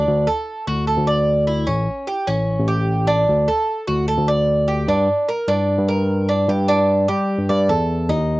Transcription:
Already playing: cuban tres D4
0.07 tine electric piano D2
0.27 cuban tres A4
0.67 tine electric piano D2, cuban tres F#4
0.87 cuban tres A4
0.97 tine electric piano D2
1.07 cuban tres D5
1.47 cuban tres E4
1.67 tine electric piano A1, cuban tres C#4
2.07 cuban tres G4
2.27 tine electric piano A1, cuban tres C#4
2.58 tine electric piano A1
2.68 cuban tres G4
3.07 cuban tres D4
3.28 tine electric piano D2
3.48 cuban tres A4
3.87 tine electric piano D2, cuban tres F#4
4.08 cuban tres A4
4.18 tine electric piano D2
4.28 cuban tres D5
4.68 cuban tres G4
4.88 tine electric piano G2, cuban tres D4
5.29 cuban tres A#4
5.47 tine electric piano G2, cuban tres D4
5.78 tine electric piano G2
5.88 cuban tres A#4
6.29 cuban tres D4
6.48 tine electric piano G2, cuban tres G4
6.68 cuban tres D4
7.08 tine electric piano G3, cuban tres G4
7.39 tine electric piano G2
7.49 tine electric piano G2, cuban tres D5
7.69 tine electric piano E2, cuban tres A4
8.09 tine electric piano D#2, cuban tres D#4

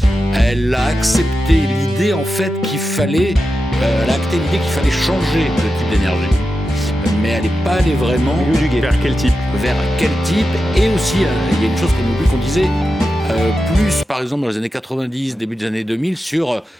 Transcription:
0.03 fingered electric bass G1, overdriven electric guitar G2 G3, kick, open hi-hat
0.39 fingered electric bass A1, overdriven electric guitar A2, kick, open hi-hat
0.77 fingered electric bass A1, overdriven electric guitar A2 A3, open hi-hat
0.96 snare
1.14 fingered electric bass C2, overdriven electric guitar C3 C4, snare, open hi-hat
1.51 fingered electric bass G2, overdriven electric guitar G3 G4, kick, open hi-hat
1.88 open hi-hat
2.25 open hi-hat
2.63 snare
2.99 mid tom
3.17 floor tom
3.35 fingered electric bass C2, overdriven electric guitar C3 G3 C4, kick, crash
3.72 fingered electric bass C2, overdriven electric guitar C3 G3 C4, lead electric guitar A4 C5, koto A4, closed hi-hat
4.09 fingered electric bass E2, overdriven electric guitar C3 G3 C4, koto G4, lead electric guitar A4 C5, snare, closed hi-hat
4.46 fingered electric bass E2, overdriven electric guitar C3 G3 C4, lead electric guitar A4 C5, koto A4, closed hi-hat
4.83 fingered electric bass A1, overdriven electric guitar C3 G3 C4, lead electric guitar C4 A4, koto E4, kick, closed hi-hat
5.20 fingered electric bass A1, overdriven electric guitar C3 G3 C4, lead electric guitar C4 A4, koto F#4, closed hi-hat
5.57 fingered electric bass E2, overdriven electric guitar C3 G3 C4, lead electric guitar C4 A4, snare, closed hi-hat
5.62 koto E4
5.94 fingered electric bass E2, overdriven electric guitar C3 G3 C4, koto E4, lead electric guitar G4, kick, closed hi-hat
6.31 fingered electric bass G1, overdriven electric guitar G2 D3 G3, kick, closed hi-hat
6.68 fingered electric bass D2, overdriven electric guitar G2 D3 G3, closed hi-hat
7.05 fingered electric bass E2, overdriven electric guitar G2 D3 G3, snare, closed hi-hat
7.42 fingered electric bass E2, overdriven electric guitar G2 D3 G3, closed hi-hat
7.79 fingered electric bass D2, overdriven electric guitar G2 D3 G3, kick, closed hi-hat
8.16 fingered electric bass D2, overdriven electric guitar G2 D3 G3, closed hi-hat
8.53 fingered electric bass B1, overdriven electric guitar G2 D3 G3, snare, closed hi-hat
8.91 fingered electric bass B1, overdriven electric guitar G2 D3 G3, kick, closed hi-hat
9.27 fingered electric bass C2, overdriven electric guitar C3 G3 C4, kick, closed hi-hat
9.65 fingered electric bass C2, overdriven electric guitar C3 G3 C4, lead electric guitar A4 C5, koto A4, closed hi-hat
10.02 fingered electric bass E2, overdriven electric guitar C3 G3 C4, koto G4, lead electric guitar A4 C5, snare, closed hi-hat
10.39 fingered electric bass E2, overdriven electric guitar C3 G3 C4, lead electric guitar A4 C5, koto A4, snare, closed hi-hat
10.76 fingered electric bass A1, overdriven electric guitar C3 G3 C4, lead electric guitar C4 A4, koto E4, kick, closed hi-hat
11.14 fingered electric bass A1, overdriven electric guitar C3 G3 C4, lead electric guitar C4 A4, koto F#4, closed hi-hat
11.51 fingered electric bass E2, overdriven electric guitar C3 G3 C4, lead electric guitar C4 A4, koto E4, snare, closed hi-hat
11.88 fingered electric bass F#1, overdriven electric guitar C3 G3 C4, koto E4, lead electric guitar G4, kick, closed hi-hat
12.24 fingered electric bass G1, overdriven electric guitar G2 D3 G3, kick, closed hi-hat
12.62 fingered electric bass D2, overdriven electric guitar G2 D3 G3, lead electric guitar A5, closed hi-hat
12.66 koto F#5
12.82 koto E5, lead electric guitar G5
13.00 fingered electric bass E2, overdriven electric guitar G2 D3 G3, koto D5, lead electric guitar A5, snare, closed hi-hat
13.20 koto E5, lead electric guitar G5
13.37 fingered electric bass E2, overdriven electric guitar G2 D3 G3, koto D5, lead electric guitar F#5, closed hi-hat
13.57 koto C#5, lead electric guitar E5
13.74 fingered electric bass D2, overdriven electric guitar G2 D3 G3, koto B4, lead electric guitar D5, kick, closed hi-hat

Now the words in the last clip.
elle a accepté l'idée en fait qu'il fallait elle a acté l'idée qu'il fallait changer de type d'énergie, mmh. mais elle n'est pas allée vraiment Au milieu du vers quel type? Vers quel type? Et aussi, il y a une chose qu'on oublie, qu'on disait, euh, plus, par exemple, dans les années 90, début des années 2000, sur